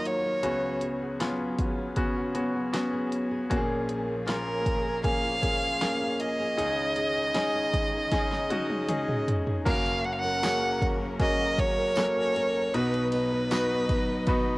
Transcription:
Already playing: D#2 D#3 F#3 A#3 D#4 F4 F#4 A#4
0.05 F#4 C#5, closed hi-hat
0.25 A#4
0.43 C#2 C#3 B3 C#4 F#4 G#4, closed hi-hat
0.64 F#4
0.81 G#4, closed hi-hat
1.02 F#4
1.20 F#3 B3 C#4 F4, snare, closed hi-hat
1.40 G#4
1.59 F#4, kick, closed hi-hat
1.78 G#4
1.96 C#3 B3 C#4 F#4, kick, closed hi-hat
2.16 F#4
2.34 B3 C#4 F#4 G#4, closed hi-hat
2.55 F#4
2.72 F#3 B3 C#4 F#4, snare, closed hi-hat
2.93 G#4
3.12 F#4, closed hi-hat
3.31 G#4
3.50 A#1 A#2 F3 A#3 C#4 F#4, kick, closed hi-hat
3.57 G#4
3.70 F4
3.89 G#4, closed hi-hat
4.09 F4
4.26 A#3 C#4 F4 A#4, snare, closed hi-hat
4.47 G#4
4.66 F4, kick, closed hi-hat
4.85 G#4
5.03 A#3 C#4 G#4 F5, kick, closed hi-hat
5.24 F4
5.42 A#3 C#4 G#4, kick, closed hi-hat
5.63 F4
5.81 A#3 C#4 G#4, snare, closed hi-hat
6.01 G#4
6.20 F4 D#5, closed hi-hat
6.40 G#4
6.57 C#2 C#3 D#3 G#3 C#4 D#4 G#4, closed hi-hat
6.78 D#4
6.96 G#4, closed hi-hat
7.17 D#4
7.34 G#3 C#4 D#4 G#4, snare, closed hi-hat
7.55 G#4
7.73 D#4, kick, closed hi-hat
7.93 G#4
8.11 C#3 C#4 D#4 G#4, kick, snare, closed hi-hat
8.32 D#4, snare
8.50 C#4 D#4 F#4 G#4, closed hi-hat, high tom
8.70 D#4, high tom
8.88 G#3 C#4 D#4 G#4, closed hi-hat, mid tom
9.08 G#4, mid tom
9.27 D#4, closed hi-hat, floor tom
9.46 G#4, floor tom
9.65 F#1 F#2 F#3 A#3 C#4 F#4 A#4 F5, kick, crash, ride
9.85 F#4, ride
10.04 C#4 F#5, ride
10.13 F5
10.19 F#5
10.24 A#4
10.43 A#3 C#4 F#4 G#4, snare, ride, tambourine
10.63 F#4
10.82 A#4, kick, ride
11.01 F#4
11.19 F#3 A#3 C#4 F#4 G#4 D#5, kick, ride
11.39 F#4
11.58 C#4 C#5, kick, ride
11.78 A#4
11.96 A#3 C#4 F#4 A4, snare, ride, tambourine
12.03 A#4
12.17 F#4
12.36 A#4, ride
12.55 F#4
12.73 B1 B2 F#3 B3 D#4 F#4 B4 D#5, ride
12.94 D#4, ride
13.12 B3 B4, ride
13.32 B4
13.51 B3 D#4 F#4 B4, snare, ride, tambourine
13.71 D#4
13.89 B4, kick, ride
14.09 D#4
14.27 B2 B3 D#4 F#4 B4, kick, ride
14.48 D#4

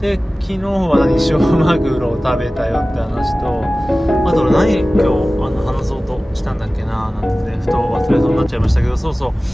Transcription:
0.92 C#3 G#3 D#4 E4
0.97 B4
1.39 C#3 G#3 D#4 E4 F#4
2.29 D#5
2.56 E5
2.74 F#5
3.17 G#5
3.45 F#5
3.63 G#5
3.89 E4 C#5
4.08 F#4 D#5 G#5
4.33 D#4 B4
4.50 G#3 D#4 F#4 A#4 B4 C#5
4.95 G#3 D#4 F#4 A#4 B4
4.99 C#5
7.23 A#4 F#5
7.67 B4 G#5
7.95 A#4 F#5
8.09 C#3 G#3 D#4 E4 B4

